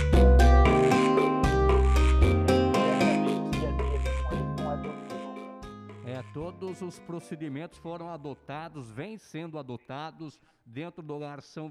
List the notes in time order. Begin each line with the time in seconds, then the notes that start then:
Already playing: B4
0.12 C2 G3 B3 F4, high bongo, low bongo, short guiro
0.39 B3 F4 G4, high bongo, short guiro
0.65 C3 D#3 A#3 C4 G4, high bongo, long guiro, claves
0.91 D#3 A#3 C4 G4
1.17 high bongo, short guiro, claves
1.43 C2 G4, high bongo, short guiro
1.69 muted nylon-string guitar stroke, high bongo, long guiro
1.95 D#4, high bongo
2.21 F2 D#3 A#3 C4 G4, high bongo, low bongo, short guiro, claves
2.48 D#3 A#3 C4 G4, high bongo, short guiro
2.74 C3 D#3 G#3 C4 F4, high bongo, long guiro
3.00 D#3 G#3 C4 D#4 F4, claves
3.27 high bongo, short guiro
3.52 C2 F4, high bongo, short guiro
3.79 muted nylon-string guitar stroke, high bongo, long guiro
4.05 C5, high bongo, claves
4.30 D2 D#3 G#3 C4 F4, high bongo, low bongo, short guiro
4.58 D#3 G#3 C4 F4 G#4, high bongo, short guiro
4.84 D3 G#3 C4 F4, high bongo, long guiro, claves
5.10 G#3 C4 F4
5.36 high bongo, short guiro, claves
5.62 G#2 G#4, high bongo, short guiro
5.89 muted nylon-string guitar stroke, high bongo, long guiro
6.15 F4, high bongo
6.40 G2 D3 G#3 C4 F4, high bongo, low bongo, short guiro, claves
6.67 G#3 B3 C4 F4, high bongo, short guiro
6.93 G3 B3 F4, high bongo, long guiro
7.19 B3 D4 F4, claves
7.46 high bongo, short guiro
7.72 D2 F4, high bongo, short guiro
7.98 muted nylon-string guitar stroke, high bongo, long guiro
8.24 B4, high bongo, claves
8.42 high bongo
8.51 G1 G3 B3 F4, short guiro
8.60 low bongo
8.77 B3 F4, low bongo, short guiro